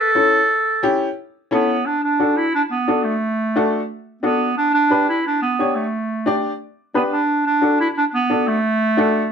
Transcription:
0.00 clarinet A4
0.15 upright piano C#4 E4 A4
0.83 upright piano C#4 E4 G4
1.51 clarinet B3, upright piano C#4 E4 A4
1.86 clarinet D4
2.04 clarinet D4
2.20 upright piano D4 F#4 A4
2.37 clarinet E4
2.55 clarinet D4
2.71 clarinet B3
2.88 upright piano D4 F#4 A4
3.04 clarinet A3
3.56 upright piano D4 F#4 A4
4.23 clarinet B3, upright piano D4 F#4 A4
4.57 clarinet D4
4.74 clarinet D4
4.90 upright piano D4 G4 B4
5.09 clarinet E4
5.27 clarinet D4
5.42 clarinet B3
5.59 upright piano D4 G4 C#5
5.76 clarinet A3
6.26 upright piano D4 G4 D5
6.94 clarinet B3, upright piano D4 G4 B4
7.12 clarinet D4
7.47 clarinet D4
7.62 upright piano D4 F#4 A4
7.80 clarinet E4
7.98 clarinet D4
8.14 clarinet B3
8.30 upright piano D4 F#4 A4
8.48 clarinet A3
8.97 upright piano D4 F#4 A4

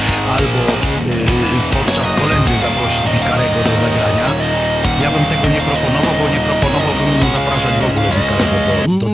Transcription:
Already playing: picked electric bass G#1, distorted electric guitar G#2 D#3 G#3
0.08 kick, open hi-hat
0.37 picked electric bass A#1, distorted electric guitar A#2 F3 A#3, kick
0.68 snare, open hi-hat
0.81 picked electric bass C#2, distorted electric guitar C#3 G#3, kick
0.96 picked electric bass D#1, distorted electric guitar D#2 A#2, open hi-hat
1.11 picked electric bass D#1, distorted electric guitar D#2 A#2
1.26 picked electric bass E1, distorted electric guitar E2 B2 E3, kick, open hi-hat
1.57 open hi-hat
1.71 picked electric bass G#1, distorted electric guitar G#2 D#3, kick
1.86 picked electric bass F#1, distorted electric guitar F#2 C#3 F#3, lead electric guitar C#5, snare, open hi-hat
2.03 lead electric guitar D#5
2.16 picked electric bass G#1, distorted electric guitar G#2 D#3 G#3, snare
2.32 floor tom
2.46 picked electric bass D#1, distorted electric guitar D#2 A#2 D#3, lead electric guitar F#5, kick, crash
2.62 lead electric guitar F5
2.76 picked electric bass D#1, distorted electric guitar D#2 A#2 D#3
3.05 picked electric bass D#1, distorted electric guitar D#2 A#2 D#3, lead electric guitar D#5, crash
3.22 lead electric guitar F5
3.35 distorted electric guitar D#2 A#2 D#3, lead electric guitar D#5
3.65 distorted electric guitar D#2 A#2 D#3, picked electric bass D#2, snare, crash
3.95 picked electric bass D#1, distorted electric guitar D#2 A#2 D#3
4.25 picked electric bass D#1, distorted electric guitar D#2 A#2 D#3, lead electric guitar C#5, crash
4.40 lead electric guitar D#5
4.54 distorted electric guitar D#2 A#2 D#3
4.83 picked electric bass D#1, distorted electric guitar D#2 A#2 D#3, lead electric guitar F#5, kick, crash
5.01 lead electric guitar F5
5.13 picked electric bass D#1, distorted electric guitar D#2 A#2 D#3
5.42 picked electric bass D#1, distorted electric guitar D#2 A#2 D#3, lead electric guitar D#5, kick, crash
5.60 lead electric guitar F5
5.72 distorted electric guitar D#2 A#2 D#3, lead electric guitar D#5
6.01 picked electric bass D#1, distorted electric guitar D#2 A#2 D#3, snare, crash
6.32 picked electric bass D#1, distorted electric guitar D#2 A#2 D#3
6.62 picked electric bass F#1, distorted electric guitar D#2 A#2 D#3, lead electric guitar C#5, kick, crash
6.79 lead electric guitar D#5
6.91 picked electric bass C2, distorted electric guitar D#2 A#2 D#3
7.21 picked electric bass C#2, distorted electric guitar C#3 G#3 C#4, lead electric guitar F#5, kick, crash
7.36 lead electric guitar F5
7.51 picked electric bass C#2, distorted electric guitar C#3 G#3 C#4
7.80 picked electric bass C#2, distorted electric guitar C#3 G#3 C#4, lead electric guitar D#5, crash
7.96 lead electric guitar F5
8.10 distorted electric guitar C#3 G#3 C#4, lead electric guitar D#5
8.39 picked electric bass C#2, distorted electric guitar C#3 G#3 C#4, snare, crash
8.70 picked electric bass C#2, distorted electric guitar C#3 G#3 C#4

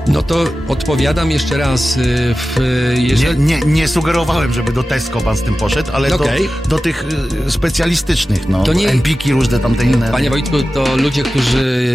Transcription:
Already playing: analog synth bass D2, string machine D3 A3 E4 F4 G4
0.07 closed hi-hat
0.20 kick
0.33 closed hi-hat
0.46 cross-stick, closed hi-hat
0.59 kick
0.68 kick
0.77 kick
0.85 closed hi-hat
0.99 analog synth bass D2, closed hi-hat
1.12 kick
1.38 closed hi-hat
1.51 cross-stick, closed hi-hat
1.64 kick, closed hi-hat
1.91 closed hi-hat
2.04 kick, closed hi-hat
2.17 closed hi-hat
2.43 closed hi-hat
2.56 kick, cross-stick, closed hi-hat
2.96 closed hi-hat
3.09 analog synth bass A#1, string machine A#3, closed hi-hat
3.22 kick
3.39 string machine C5
3.48 string machine C#5, closed hi-hat
3.62 cross-stick, closed hi-hat
3.75 kick
4.01 closed hi-hat
4.14 closed hi-hat
4.28 kick, closed hi-hat
4.31 kick
4.34 kick
4.37 kick
4.41 kick
4.44 kick
4.47 kick
4.51 kick, closed hi-hat
4.67 kick, cross-stick, closed hi-hat
5.06 closed hi-hat
5.20 analog synth bass A#1, kick, closed hi-hat
5.59 closed hi-hat
5.72 kick, cross-stick, closed hi-hat
5.85 closed hi-hat
6.12 kick, closed hi-hat
6.25 closed hi-hat
6.38 closed hi-hat
6.64 kick, closed hi-hat
6.78 cross-stick, closed hi-hat
7.11 closed hi-hat
7.17 kick
7.30 analog synth bass G1, string machine G3, closed hi-hat
7.42 string machine D4
7.57 kick
7.63 kick
7.70 string machine A4, kick, closed hi-hat
7.76 kick
7.83 cross-stick, closed hi-hat
7.90 string machine A#4
8.09 kick
8.22 closed hi-hat
8.35 closed hi-hat
8.62 kick
8.75 closed hi-hat
8.88 cross-stick, closed hi-hat
9.01 kick
9.28 closed hi-hat
9.41 analog synth bass G1, closed hi-hat
9.80 closed hi-hat
9.93 cross-stick, closed hi-hat
10.06 closed hi-hat
10.33 closed hi-hat
10.46 closed hi-hat, high tom
10.59 closed hi-hat, high tom
10.85 snare, closed hi-hat
10.99 cross-stick, snare, closed hi-hat
11.12 closed hi-hat
11.25 snare
11.38 snare, closed hi-hat
11.47 snare
11.51 analog synth bass F1, string machine F3, closed hi-hat
11.56 string machine C4, snare

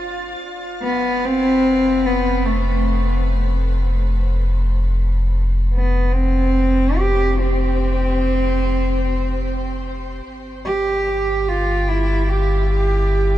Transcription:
Already playing: sub bass G1
0.39 sub bass F1
0.83 cello B3
1.25 cello C4
2.06 cello B3
2.46 cello A3
5.74 cello B3
6.12 cello C4
6.98 cello G4
7.39 cello C4
10.27 sub bass G1
10.65 cello G4
11.48 cello F4
11.88 cello E4
12.29 cello G4
12.71 cello G4

